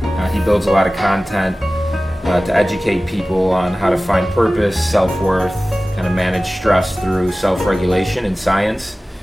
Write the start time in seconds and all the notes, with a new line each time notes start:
Already playing: F#4 G#4 C#5
0.02 D#2 A#3 C#4 D#4 F#4 A#4
0.06 C#5
0.35 D#4
0.51 F2
0.67 C#5
0.98 F#4
1.30 D#4
1.61 D#2 C#5
1.93 D#4
2.23 F2 A#3 C#4 F4 G#4 A#4 C#5
2.56 A#4
2.88 F4
3.03 F2
3.19 C#5
3.51 F#4
3.67 G#4
3.82 F4
3.96 F3
4.13 F2 C#5
4.28 F#2
4.45 F4
4.59 F2
4.75 D#2 G#4
4.90 F2
5.05 F#1 A#3 C#4 F#4 G#4 A#4, shaker
5.09 C#5
5.24 shaker
5.39 F#4, shaker
5.55 G#1, shaker
5.71 C#5, shaker
5.87 shaker
6.03 G#4, shaker
6.18 shaker
6.34 F#4, shaker
6.50 shaker
6.64 F#1 C#5
6.81 shaker
6.96 F#4, shaker
7.12 shaker
7.27 G#4, shaker
7.43 shaker
7.56 F#1 A#3 C#4 F#4 G#4 A#4 C5, shaker
7.67 C#5
7.74 shaker
7.90 F#4, shaker
8.06 G#1, shaker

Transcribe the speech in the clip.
Uh, he builds a lot of content uh, to educate people on how to find purpose, self worth, kind of manage stress through self regulation and science.